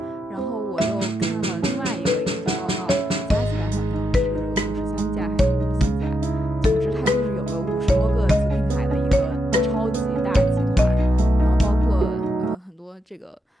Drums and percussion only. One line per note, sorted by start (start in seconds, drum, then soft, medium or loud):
0.80 snare soft
1.01 snare soft
1.22 snare soft
1.42 snare soft
1.63 snare medium
1.85 snare soft
2.05 snare medium
2.26 snare medium
2.47 snare medium
2.68 snare medium
2.89 snare medium
3.10 snare medium
3.30 kick medium
3.30 crash medium
3.72 closed hi-hat soft
4.14 kick medium
4.14 closed hi-hat soft
4.56 cross-stick medium
4.56 closed hi-hat medium
4.98 closed hi-hat soft
5.39 kick medium
5.39 closed hi-hat soft
5.81 kick medium
5.81 closed hi-hat medium
6.23 closed hi-hat soft
6.64 kick medium
6.64 closed hi-hat soft
7.06 cross-stick medium
7.06 closed hi-hat medium
7.47 closed hi-hat medium
7.88 kick medium
7.88 closed hi-hat soft
8.29 kick medium
8.29 closed hi-hat medium
8.70 closed hi-hat soft
9.11 kick medium
9.11 closed hi-hat medium
9.53 cross-stick loud
9.53 closed hi-hat medium
9.94 closed hi-hat medium
10.34 kick medium
10.34 closed hi-hat soft
10.77 kick medium
10.77 closed hi-hat medium
11.18 closed hi-hat medium
11.60 kick medium
11.60 closed hi-hat medium